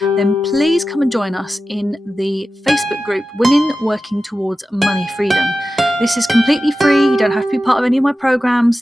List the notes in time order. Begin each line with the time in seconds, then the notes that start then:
Already playing: G3 D5 F5 G5
2.68 G#5
3.45 C6
4.82 G#5
5.30 G5
5.78 F5
6.30 G5
6.80 G4